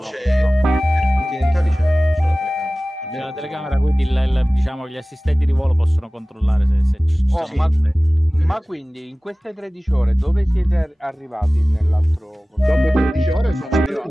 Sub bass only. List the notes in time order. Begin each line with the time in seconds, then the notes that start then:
0.25 C2
0.83 D#2
1.02 C2
1.40 D2
1.79 D#2
2.17 D#2
3.72 C2
4.10 C2
4.30 A#1
4.49 C2
5.25 D2
5.64 D#2
6.41 C2
6.99 D#2
7.18 C2
7.56 D2
7.95 D#2
8.33 D#2
9.87 C2
10.26 C2
10.45 A#1
10.64 C2
11.41 D2
11.80 D#2
12.57 C2
13.15 D#2
13.34 C2
13.73 D2